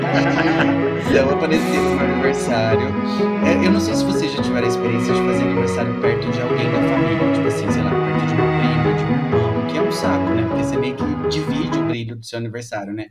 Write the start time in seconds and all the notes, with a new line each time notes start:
Already playing: E3 C#4 B4 E5
0.12 C#2 C#4, frame drum
0.35 C#2 E4
0.58 G#1 C#4, frame drum
0.82 G#4
1.05 E2 E3 F#3 B3 D#4 G#4 F#5, frame drum
1.29 F#4
1.53 E3 B3
1.76 E2 F#4, frame drum
2.00 E2 B3
2.24 B1 G#4, frame drum
2.48 B3
2.70 F#2 F#3 G#3 E4 G#4 B4, frame drum
2.95 B3, frame drum
3.18 F#3 G#4
3.42 F#2 C#4, frame drum
3.66 F#2 E4, frame drum
3.90 C#2 C#4, frame drum
4.14 G#4
4.37 B1 F#3 B3 A#4 C#5 D#5, frame drum
4.62 F#4
4.85 B2 B3
5.09 B1 F#4, frame drum
5.33 B1 C#4
5.56 F#2 A#4, frame drum
5.79 B3
6.02 C#2 E3 C#4 G#4 B4 E5, frame drum
6.27 B3
6.50 C#3 G#4
6.73 C#2 C#4, frame drum
6.97 C#2 E4
7.20 G#1 C#4, frame drum
7.44 G#4
7.66 E2 D#3 B3 D#4 G#4 F#5, frame drum
7.92 F#4
8.14 E3 B3
8.38 E2 F#4, frame drum
8.61 E2 B3
8.84 C#2 G#4, frame drum
9.09 B3
9.31 F#2 E3 F#3 E4 G#4 B4, frame drum
9.56 B3
9.79 F#3 G#4
10.02 F#2 C#4, frame drum
10.27 F#2 E4
10.51 C#2 C#4, frame drum
10.75 G#4, frame drum
10.98 E2 D#3 G#3 B3 D#4 G#4, frame drum
11.24 E2 G#4
11.47 B1 B3, frame drum
11.71 E4, frame drum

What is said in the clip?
Então, eu apareci no meu aniversário. É, Eu não sei se vocês já tiveram a experiência de fazer aniversário perto de alguém da família. Tipo assim, sei lá, perto de uma prima, de um irmão, que é um saco, né? Uhum. Porque você meio que divide o brilho do seu aniversário, né?